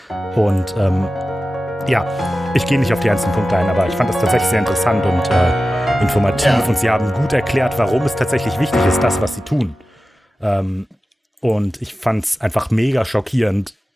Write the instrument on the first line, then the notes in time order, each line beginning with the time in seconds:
grand piano
0.10 F#2 F#5
0.24 A#4
0.37 F#5
0.50 C#5
0.63 A#4
0.77 C#3
0.89 F#5
1.03 C#5
1.15 C#3 F#5
1.28 A#4
1.42 F#5
1.54 C#5
1.68 A#4
1.80 C#3
1.93 F#5
2.06 C#5
2.19 F2 G#5
2.33 B4
2.46 G#5
2.59 C#5
2.72 B4
2.85 F3
2.98 G#5
3.11 C#5
3.23 F2 G#5
3.36 B4
3.49 G#5
3.62 C#5
3.74 B4
3.88 F3
4.01 G#5
4.15 C#5
4.26 F#2 F#5
4.41 A#4
4.53 F#5
4.66 C#5
4.78 A#4
4.91 C#3
5.05 F#5
5.19 C#5
5.31 B1 F#5
5.45 A#4
5.59 F#5
5.72 D#5
5.87 C#2 F5
6.01 G#4
6.14 F5
6.28 C#5
6.42 F#2 F#5
6.56 A#4
6.71 F#5
6.85 C#5
6.99 A#4
7.14 C#3
7.28 F#5
7.43 C#5
7.57 C#3 F#5
7.72 A#4
7.87 F#5
8.01 C#5
8.16 A#4
8.30 C#3
8.45 F#5
8.59 C#5
8.72 F#1 C#2 F#3 A#3 C#4 F#4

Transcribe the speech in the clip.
Und ähm, ja, ich gehe nicht auf die einzelnen Punkte ein, aber ich fand das tatsächlich sehr interessant und äh, informativ Ja. und sie haben gut erklärt, warum es tatsächlich wichtig ist, das, was sie tun. Ähm, und ich fand es einfach mega schockierend